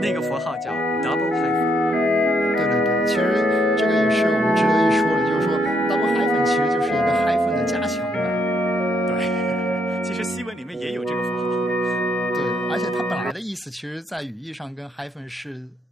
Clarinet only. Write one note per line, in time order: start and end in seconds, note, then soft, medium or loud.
0.00 0.33 B3 soft
0.67 0.97 B3 soft
0.99 1.13 C#4 soft
1.30 1.62 C#4 soft
1.61 1.91 B3 soft
1.92 2.06 B3 soft
2.23 2.53 C#4 soft
2.53 2.84 B3 soft
2.85 3.80 B3 soft
3.78 5.06 A3 soft
5.05 6.27 C#4 soft
6.28 6.88 B3 soft
6.89 7.28 G#3 soft
7.52 8.11 C#4 soft
8.16 10.38 A#3 soft
11.05 11.66 F#4 soft
11.68 12.29 F#4 soft
12.30 12.91 F#4 soft
12.92 13.23 F#4 soft
13.24 13.31 F#4 soft